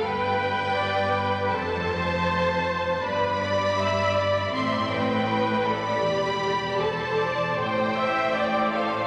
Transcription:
<<
  \new Staff \with { instrumentName = "Violin section" } { \time 4/4 \key a \minor \tempo 4 = 79 g''2 a''2 | b''2 c'''8 g''4 b''8~ | b''4 a''4 g''4. f''8 | }
  \new Staff \with { instrumentName = "Viola section" } { \time 4/4 \key a \minor b'4 d''8 b'8 a'8 c''4. | b'8 d''8 e''8 d''8 c'4 b'8 a'8 | g'4 a'8 d''8 c''8 e''8 d''8 c''8 | }
  \new Staff \with { instrumentName = "Violin section" } { \time 4/4 \key a \minor b'2 c''2 | d''2 e''8 b'4 d''8~ | d''4 c''4 c''4. a'8 | }
  \new Staff \with { instrumentName = "Cello section" } { \clef bass \time 4/4 \key a \minor g,2 f,2 | g,2 a,2 | e,2 a,2 | }
  \new Staff \with { instrumentName = "Double bass section" } { \clef bass \time 4/4 \key a \minor g,,2 f,,2 | g,,2 a,,2 | e,,2 a,,2 | }
>>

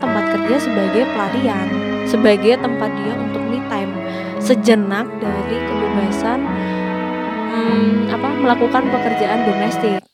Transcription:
<<
  \new Staff \with { instrumentName = "Violin" } { \time 6/8 \key cis \minor \tempo 4. = 49 e''4. dis''4. | cis''2~ cis''16 r8. | \key e \major gis'4. a'4. | b'4. dis''4. | }
  \new Staff \with { instrumentName = "Violin" } { \time 6/8 \key cis \minor r2. | r2. | \key e \major e'4. dis'4. | e'4. fis'4. | }
  \new Staff \with { instrumentName = "Cello" } { \time 6/8 \key cis \minor e'8 dis'4 cis'8 bis8 bis8 | cis'4. fis8 gis8 a8 | \key e \major b8. gis16 cis'8 b4 a8 | gis8 b8 cis'8 dis8 e8 fis8 | }
  \new Staff \with { instrumentName = "Grand piano" } { \time 6/8 \key cis \minor g,8 bes8 <des' des''>8 gis,8 gis8 <fis' dis''>8 | cis,8 gis,8 gis8 e'8 cis''8 gis8 | \key e \major e,8 gis8 <e' b'>8 fis,8 a8 <dis' a'>8 | gis,8 gis8 e'8 b'8 e'8 e8 | }
>>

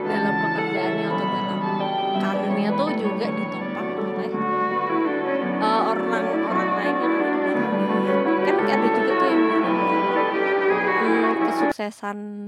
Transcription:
<<
  \new Staff \with { instrumentName = "Violin" } { \time 3/4 \key d \major \tempo 4 = 170 a''4. fis''8 e''4 | b''4. a''8 g''4 | e''8 d''8 cis''8 b'8 a'8 cis''8 | cis''4 d''4. r8 |
r4 b'4 a'4 | d''2.~ | d''2. | b'2 b'4 |
cis''4 e''2 | g'2. | b'4 gis'2 | }
  \new Staff \with { instrumentName = "Grand piano" } { \time 3/4 \key d \major cis,8 cis8 e'8 a'8 cis''8 a'8 | b,,8 b,8 d'8 g'8 d''8 g'8 | g,8 <b' d''>8 gis,8 <b' d''>8 a,8 <g' cis''>8 | d,8 a,8 d'8 fis'8 a'8 fis'8 |
d,8 d'8 fis'8 a'8 fis'8 d'8 | fis,8 d'8 fis'8 a'8 fis'8 d'8 | b,,8 d'8 fis'8 b'8 fis'8 d'8 | d,8 d'8 fis'8 b'8 fis'8 d'8 |
cis,8 e'8 a'8 cis''8 a'8 e'8 | b,,8 d'8 g'8 d''8 g'8 d'8 | b,,8 d'8 e'8 e''8 e'8 d'8 | }
  \new Staff \with { instrumentName = "Cello" } { \time 3/4 \key d \major e2 e4 | g2 g4 | b4 e4 g4 | fis4 b8 a8 g8 fis8 |
fis'4. e'8 d'8 cis'8 | b4 a4 cis'8 e'8 | fis'4 d'8 e'8 d'4 | b8 g8 a8 cis'8 e'8 g'8 |
a'4. fis'8 e'4 | b'4. a'8 g'4 | gis'8 fis'8 e'8 fis'8 e'8 d'8 | }
>>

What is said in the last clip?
dalam pekerjaannya atau dalam karirnya tuh juga ditopang oleh orang-orang uh, lain yang ada di belakangnya. Ya kan ada juga tuh yang bilang kalau hmm, kesuksesan